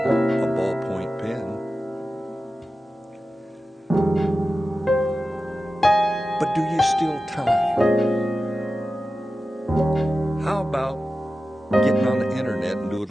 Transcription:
0.00 2.60 A#4 medium
0.00 2.57 E5 medium
0.05 3.91 C3 soft
0.05 3.92 A#3 soft
0.05 3.93 C#4 soft
0.10 3.94 E4 medium
3.90 7.77 F2 soft
3.90 7.79 D#3 soft
3.90 7.76 G#3 soft
3.95 7.80 G3 medium
4.87 5.85 C5 medium
5.83 7.75 D#5 medium
5.83 6.83 G#5 loud
6.79 7.42 G5 medium
7.47 7.80 F5 medium
7.77 9.73 A#2 soft
7.77 9.73 G#3 soft
7.77 9.73 C4 soft
7.77 9.74 C#4 medium
7.77 10.70 D#5 medium
7.82 9.71 G#4 medium
9.68 11.70 D#2 soft
9.68 11.72 D#3 soft
9.76 11.71 G3 soft
9.76 11.76 C#4 soft
11.71 12.98 G#2 soft
11.71 12.98 G3 soft
11.71 12.98 A#3 soft
11.71 12.98 C4 soft
11.71 12.98 D#5 medium
11.76 12.98 C5 soft

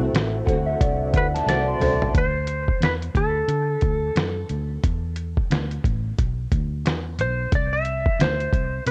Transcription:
0.00 0.11 C2 medium
0.00 0.45 A3 soft
0.00 0.46 C4 medium
0.00 2.09 C4 medium
0.00 2.10 E4 medium
0.00 0.46 F#4 medium
0.00 2.11 F#4 medium
0.00 2.12 A4 medium
0.13 0.40 A1 medium
0.13 snare loud
0.13 closed hi-hat medium
0.44 0.74 D2 medium
0.44 1.46 D3 medium
0.44 1.47 A3 medium
0.44 1.48 C4 medium
0.44 1.48 F#4 medium
0.44 0.65 F#5 medium
0.44 kick medium
0.49 closed hi-hat medium
0.66 0.79 E5 medium
0.81 1.14 C2 medium
0.81 1.12 D5 medium
0.81 kick loud
0.81 closed hi-hat loud
1.13 1.41 D2 medium
1.13 1.33 F#5 medium
1.13 kick medium
1.13 closed hi-hat medium
1.18 1.26 B4 loud
1.34 1.45 A5 medium
1.34 snare soft
1.34 closed hi-hat medium
1.46 1.74 C2 medium
1.46 1.78 D3 medium
1.46 1.79 A3 medium
1.46 1.80 C4 medium
1.46 1.81 F#4 medium
1.46 2.17 D5 loud
1.46 1.66 A5 medium
1.46 snare medium
1.46 closed hi-hat medium
1.68 2.12 C6 medium
1.79 2.08 C2 medium
1.79 2.14 D3 medium
1.79 2.14 A3 medium
1.79 2.15 C4 medium
1.79 2.15 F#4 medium
1.79 mid tom medium
1.79 open hi-hat medium
2.02 floor tom medium
2.15 2.68 D2 medium
2.15 2.84 C5 medium
2.15 kick loud
2.15 closed hi-hat loud
2.47 closed hi-hat medium
2.68 kick medium
2.81 3.08 E2 medium
2.81 2.93 B4 medium
2.81 snare loud
2.81 closed hi-hat medium
3.02 closed hi-hat medium
3.15 3.42 D2 medium
3.15 4.47 A4 medium
3.15 kick medium
3.15 closed hi-hat medium
3.48 3.75 D3 medium
3.48 closed hi-hat loud
3.81 4.09 D2 medium
3.81 kick medium
3.81 closed hi-hat medium
4.16 4.43 F#2 medium
4.16 snare loud
4.16 closed hi-hat medium
4.49 4.77 D2 medium
4.49 closed hi-hat medium
4.83 5.37 E2 medium
4.83 kick loud
4.83 closed hi-hat loud
5.16 closed hi-hat medium
5.37 kick medium
5.50 5.77 D2 medium
5.50 snare loud
5.50 closed hi-hat medium
5.71 closed hi-hat soft
5.84 6.11 A1 medium
5.84 kick medium
5.84 closed hi-hat medium
6.19 6.45 B1 medium
6.19 kick medium
6.19 closed hi-hat loud
6.52 6.85 D2 medium
6.52 kick medium
6.52 closed hi-hat medium
6.85 7.20 E2 medium
6.85 snare loud
6.85 closed hi-hat medium
7.19 7.46 B1 medium
7.19 7.54 C5 medium
7.19 closed hi-hat medium
7.52 8.06 C2 loud
7.52 7.73 D5 loud
7.52 kick loud
7.52 closed hi-hat medium
7.73 8.21 E5 loud
7.85 closed hi-hat medium
8.06 kick medium
8.20 8.46 D2 medium
8.20 8.84 C5 medium
8.20 snare loud
8.20 closed hi-hat medium
8.40 closed hi-hat medium
8.53 8.80 C2 medium
8.53 kick medium
8.53 closed hi-hat medium
8.86 8.90 C3 medium
8.86 closed hi-hat loud

